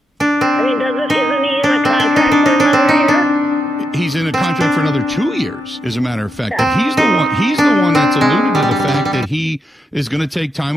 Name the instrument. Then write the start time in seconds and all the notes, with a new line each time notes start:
koto
0.20 D4
0.41 C4
1.10 D#4
1.64 D4
1.85 C4
2.00 D4
2.16 D#4
2.32 D4
2.46 D#4
2.60 D4
2.73 C4
2.89 D#4
3.08 D4
4.34 C4
4.61 D4
6.59 C4
6.97 D#4
7.58 D4
7.95 C4
8.21 G#3
8.55 G3
8.62 G3
8.71 G3
8.79 G3
8.88 G3
8.94 G3
9.05 G3
9.13 G3
9.22 G3